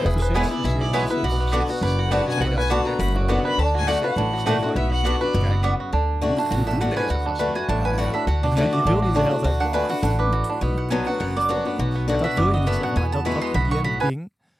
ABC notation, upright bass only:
X:1
M:4/4
L:1/8
Q:"Swing" 1/4=205
K:Dlyd
V:1 name="Upright bass" clef=bass
E,,,4 B,,,4 | B,,,4 F,,,4 | B,,,4 F,,,4 | D,,4 A,,,4 |
B,,,4 F,,,4 | D,,4 A,,,4 | D,,4 A,,,4 | D,,4 A,,,4 |
D,,4 A,,,4 | B,,,4 F,,,4 | B,,,4 F,,,4 | E,,4 B,,,4 |]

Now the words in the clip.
Op- Opposites. De Opposites. Opposites. Opposites, eh, Lowlands. 2013 Lowlands. Die Ja. set heb ik gewoon Zeker. geanalyseerd om te Ja. kijken hoe, hoe, hoe doen deze gasten dit. Ja, ja. Maar je, je wil niet de hele tijd one, two, three, put your hands fucking... Ja. Dat wil je niet, zeg maar. Dat, dat EDM-ding,